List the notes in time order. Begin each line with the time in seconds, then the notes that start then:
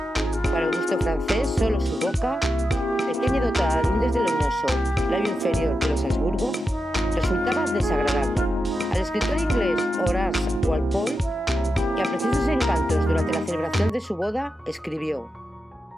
Already playing: D#4
0.16 G#1 C4 D#4 F4 G#4, cross-stick, clap, shaker
0.25 G#4
0.33 F4, shaker
0.44 C4 D#4 F4 G#4, kick, cross-stick, shaker
0.73 cross-stick, shaker
0.87 C4 D#4 F4 G#4, shaker
1.01 F1, kick, shaker
1.29 G#1 C4 D#4 F4 G#4, cross-stick, clap, shaker
1.44 shaker
1.57 C2 A#3 C4 E4 G4, kick, shaker
1.86 open hi-hat, shaker
2.01 cross-stick, shaker
2.14 E4, kick, shaker
2.42 C2 A#3 C4 E4 G4, cross-stick, clap, shaker
2.59 shaker
2.70 A#3 C4 E4 G4, kick, cross-stick, shaker
2.99 cross-stick, shaker
3.14 A#3 C4 E4 G4, shaker
3.27 A#1, kick, shaker
3.55 C2 A#3 C4 E4 G4 A#4, cross-stick, clap, shaker
3.70 shaker
3.84 C2 A#3 C4 E4 G4, kick, shaker
4.12 A#4, shaker
4.27 cross-stick, shaker
4.40 kick, shaker
4.68 C2 A#3 C4 E4 G4, cross-stick, clap, shaker
4.85 shaker
4.97 A#3 C4 E4 G4, kick, cross-stick, shaker
5.25 D#4, cross-stick, shaker
5.40 A#3 C4 E4 G4, shaker
5.54 A#1, kick, shaker
5.81 C2 A#3 C4 E4 G4, cross-stick, clap, shaker
5.96 shaker
6.10 F1 G#3 C4 D#4 F4, kick, shaker
6.39 open hi-hat, shaker
6.53 cross-stick, shaker
6.67 D#4, kick, shaker
6.95 G#1 G#3 C4 D#4 F4, cross-stick, clap, shaker
7.11 shaker
7.23 G#3 C4 D#4 F4, kick, cross-stick, shaker
7.52 cross-stick, shaker
7.66 G#3 C4 D#4 F4, shaker
7.80 F1 G#4, kick, shaker
8.08 G#1 G#3 C4 D#4 F4, cross-stick, clap, shaker
8.23 shaker
8.36 F1 G#3 C4 D#4 F4, kick, shaker
8.65 D#4, open hi-hat, shaker
8.80 cross-stick, shaker
8.93 D#4, kick, shaker
9.22 G#1 G#3 C4 D#4 F4, cross-stick, clap, shaker
9.38 F4, shaker
9.50 G#3 C4 D#4 F4, kick, cross-stick, shaker
9.78 cross-stick, shaker
9.93 G#3 C4 D#4 F4, shaker
10.06 F1, kick, shaker
10.34 G#1 G#3 C4 D#4 F4, cross-stick, clap, shaker
10.49 shaker
10.63 C2 A#3 C4 E4 G4, kick, shaker
10.91 open hi-hat, shaker
11.06 cross-stick, shaker
11.20 E4, kick, shaker
11.48 C2 A#3 C4 E4 G4, cross-stick, clap, shaker
11.64 shaker
11.76 A#3 C4 E4 G4, kick, cross-stick, shaker
12.05 cross-stick, shaker
12.19 A#3 C4 E4 G4, shaker
12.33 A#1, kick, shaker
12.61 C2 A#3 C4 E4 G4 A#4, cross-stick, clap, shaker
12.76 shaker
12.89 D#2 G3 A#3 D#4 G4, shaker
13.06 F4
13.18 D#4, shaker
13.33 cross-stick, shaker
13.47 D#4, shaker
13.74 F2 G3 A#3 D#4 G4, cross-stick, clap, shaker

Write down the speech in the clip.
Para el gusto francés, solo su boca, pequeña y dotada de un desdeloñoso labio inferior de los Habsburgo, resultaba desagradable. Al escritor inglés Horace Walpole, que apreció sus encantos durante la celebración de su boda, escribió: